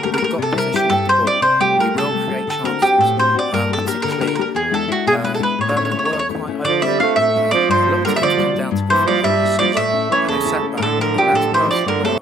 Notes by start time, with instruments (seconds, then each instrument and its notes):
Already playing: nylon-string guitar D3
0.03 nylon-string guitar A3 A#3 G4, mandolin A#4
0.14 mandolin A#4
0.18 nylon-string guitar A3, mandolin A#4
0.22 nylon-string guitar A#3 G4, mandolin A#4
0.38 nylon-string guitar C3
0.42 mandolin A4
0.54 nylon-string guitar G3 C4 E4, mandolin A#4
0.73 nylon-string guitar G3 C4 E4, mandolin G4
0.89 nylon-string guitar G2, mandolin A4
1.06 nylon-string guitar G3 C4 E4, mandolin C5
1.23 nylon-string guitar G3 C4 E4, mandolin D5
1.41 nylon-string guitar C3, mandolin C5
1.60 nylon-string guitar G3 A3 F4, mandolin G4
1.78 nylon-string guitar G3 A3 F4, mandolin A#4
1.94 nylon-string guitar C3, mandolin A4
2.12 nylon-string guitar G3 A3 F4
2.27 nylon-string guitar G3 A3 F4
2.47 nylon-string guitar D3, mandolin A4
2.63 nylon-string guitar C4 D4 F#4, mandolin A#4
2.82 nylon-string guitar C4 D4 F#4, mandolin G4
2.98 nylon-string guitar A2, mandolin A4
3.16 nylon-string guitar C4 D4 F#4, mandolin C5
3.34 nylon-string guitar C4 D4 F#4
3.39 mandolin D5
3.52 nylon-string guitar G2, mandolin A#4
3.69 nylon-string guitar A#3 D4 G4, mandolin A4
3.86 nylon-string guitar A#3 D4 G4, mandolin A#4
4.02 nylon-string guitar D3, mandolin A#4
4.12 mandolin A#4
4.20 nylon-string guitar A#3 D4 G4, mandolin A#4
4.27 mandolin A#4
4.35 nylon-string guitar A#3 D4 G4, mandolin A#4
4.41 mandolin A#4
4.55 nylon-string guitar E2, mandolin G#4
4.71 nylon-string guitar G#3 D4 E4, mandolin A4
4.88 nylon-string guitar G#3 D4 E4
4.92 mandolin F#4
5.06 nylon-string guitar B2, mandolin G#4
5.23 nylon-string guitar G#3 D4 E4, mandolin B4
5.34 mandolin A4
5.39 nylon-string guitar G#3 D4 E4
5.43 mandolin B4
5.59 nylon-string guitar A2, mandolin C#5
5.69 mandolin C#5
5.75 nylon-string guitar A3 C#4 E4, mandolin C#5
5.85 mandolin C#5
5.92 nylon-string guitar A3 C#4 E4, mandolin C#5
5.99 mandolin C#5
6.05 mandolin C#5
6.10 nylon-string guitar E2, mandolin C#5
6.19 mandolin C#5
6.29 nylon-string guitar A3 C#4 E4
6.47 nylon-string guitar A3 C#4 E4
6.64 nylon-string guitar D3, tenor saxophone F3, mandolin D5
6.82 tenor saxophone G3, nylon-string guitar C4 D4 F4, mandolin E5
6.99 tenor saxophone A3, nylon-string guitar C4 D4 F4, mandolin F5
7.16 nylon-string guitar A2, mandolin E5
7.20 tenor saxophone A3
7.35 nylon-string guitar C4 D4 F4
7.51 tenor saxophone F3, nylon-string guitar C4 D4 F4, mandolin D5
7.69 nylon-string guitar G2, tenor saxophone F3, mandolin C5
7.87 nylon-string guitar G3 A#3 F4
8.05 tenor saxophone D3, nylon-string guitar G3 A#3 F4, mandolin A#4
8.15 tenor saxophone G3, mandolin E5
8.20 nylon-string guitar D3, tenor saxophone F3, mandolin D5
8.38 nylon-string guitar G3 A#3 F4
8.54 nylon-string guitar G3 A#3 F4
8.71 nylon-string guitar G2
8.89 tenor saxophone E3, nylon-string guitar G3 A#3 E4, mandolin C5
9.05 tenor saxophone F3, nylon-string guitar G3 A#3 E4, mandolin D5
9.23 nylon-string guitar G2, tenor saxophone G3, mandolin E5
9.43 nylon-string guitar G3 A#3 E4
9.58 tenor saxophone F3, nylon-string guitar G3 A#3 E4, mandolin D5
9.74 nylon-string guitar A2, tenor saxophone A3, mandolin E5
9.93 nylon-string guitar A3 C#4 E4
10.10 tenor saxophone E3, nylon-string guitar A3 C#4 E4, mandolin C#5
10.26 nylon-string guitar E2, tenor saxophone C#3, mandolin A4
10.44 nylon-string guitar A3 C#4 E4
10.61 nylon-string guitar A3 C#4 E4
10.76 nylon-string guitar A2, tenor saxophone D3, mandolin A#4
10.81 tenor saxophone D3, mandolin A4
10.97 tenor saxophone D3, nylon-string guitar F3 D4 E4
11.01 mandolin A#4
11.14 tenor saxophone A#2, nylon-string guitar F3 D4 E4, mandolin G4
11.32 nylon-string guitar A2, tenor saxophone D3, mandolin A4
11.51 tenor saxophone E3, nylon-string guitar F3 D4 E4, mandolin C5
11.67 nylon-string guitar F3 D4 E4, tenor saxophone F3, mandolin D5
11.85 nylon-string guitar G2, tenor saxophone D3, mandolin A#4
12.03 tenor saxophone C3, nylon-string guitar A3 A#3 G4, mandolin A4